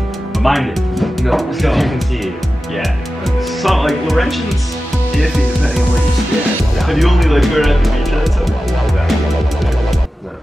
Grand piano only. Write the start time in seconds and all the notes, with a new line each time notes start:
Already playing: G3 G4
0.76 F#3 F#4
1.39 E3 E4
3.26 B3 B4
4.10 B3 B4
4.93 B3 B4
5.35 B3 B4
5.76 B3 B4
5.97 B3 B4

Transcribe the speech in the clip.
But mine did. No, because So- you can see. Yeah. Under So like Laurentian's iffy depending on where you stand. Yeah. Have you only lifeguarded at the beach that summer? Yeah. No.